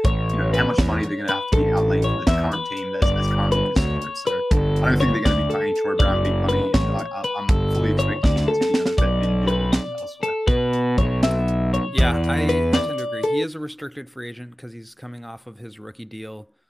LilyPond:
<<
  \new Staff \with { instrumentName = "Clean electric guitar" } { \time 6/8 \key g \lydian \tempo 4. = 80 cis''4 b'8 cis''4 b'8 | a'4 cis''8 e''8 b'4 | d''4 b'8 cis''4 b'8 | a'4 cis''8 d''8 a'4 |
d''4 b'8 cis''4 b'8 | a'4 cis''8 d''8 a'4 | d''4 b'8 d''4 a'8 | b'4 cis''8 e''4 cis''8 |
d''4 b'8 d''4 a'8 | }
  \new Staff \with { instrumentName = "Picked electric bass" } { \clef bass \time 6/8 \key g \lydian a,,4. e,8 r4 | a,,4. e,8 r4 | g,,4. d,8 r4 | g,,4. d,8 r4 |
fis,,4. a,,8 r4 | g,,4. d,8 r4 | b,,2 r4 | b,4 b,,2 |
e,2 r4 | }
  \new DrumStaff \with { instrumentName = "Drums" } \drummode { \time 6/8 <hh bd>8 hh8 hh8 <hh bd sn>8 hh8 hh8 | <hh bd>8 hh8 hh8 <hh bd sn>8 hh8 hh8 | <hh bd>8 hh8 hh8 <hh bd sn>8 hh8 hh8 | <hh bd>8 hh8 hh8 <hh bd sn>8 hh8 hh8 |
<hh bd>8 hh8 hh8 <hh bd sn>8 hh8 hh8 | <hh bd>8 hh8 hh8 <bd sn>16 sn8 sn16 sn16 sn16 | <hh bd>8 hh8 hh8 <hh sn>8 hh8 hh8 | <hh bd>8 hh8 <hh bd>8 <hh sn>8 hh8 hh8 |
<hh bd>8 hh8 hh8 <hh sn>8 hh8 hh8 | }
>>